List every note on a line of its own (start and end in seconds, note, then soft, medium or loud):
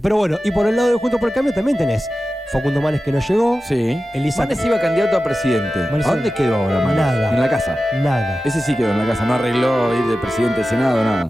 0.31 0.47 D5 medium
0.50 0.66 E5 medium
0.68 0.90 D5 medium
1.03 1.19 E5 medium
1.20 1.36 D5 medium
1.39 1.61 F5 medium
1.73 1.96 E5 medium
2.09 2.31 D5 medium
2.45 2.60 C#5 medium
2.62 2.78 D5 medium
2.80 3.02 E5 medium
3.15 3.37 A5 medium
3.51 3.73 G5 medium
3.87 4.47 F5 medium
4.57 4.72 A4 medium
4.57 5.17 E5 medium
4.75 4.90 B4 medium
4.92 5.13 A4 medium
5.27 5.42 B4 medium
5.27 5.87 D5 medium
5.45 5.60 A4 medium
5.63 5.84 C5 medium
5.98 6.20 B4 medium
5.98 6.13 E5 medium
6.16 6.31 F5 medium
6.34 6.55 A4 medium
6.34 6.48 G5 medium
6.51 6.66 F5 medium
6.68 6.83 G#4 medium
6.68 7.29 E5 medium
6.87 7.02 A4 medium
7.04 7.26 B4 medium
7.39 7.54 C5 medium
7.39 7.61 E5 medium
7.57 7.72 D5 medium
7.75 7.97 D5 medium
7.75 7.90 E5 medium
7.92 8.07 F5 medium
8.09 8.71 C5 medium
8.09 8.32 G5 medium
8.45 8.60 A5 medium
8.62 8.78 F5 medium
8.81 8.96 D4 medium
8.81 9.42 A4 medium
8.81 10.03 F5 medium
9.00 9.15 E4 medium
9.17 9.39 D4 medium
9.52 9.67 E4 medium
9.52 10.13 G4 medium
9.70 9.86 D4 medium
9.88 10.10 F4 medium
10.23 10.45 E4 medium
10.23 10.39 A4 medium
10.23 11.24 E5 medium
10.42 10.57 A#4 medium
10.59 10.81 D4 medium
10.59 10.74 C5 medium
10.76 10.91 A#4 medium
10.93 11.09 C#4 medium
10.93 11.24 A4 medium
11.12 11.24 D4 medium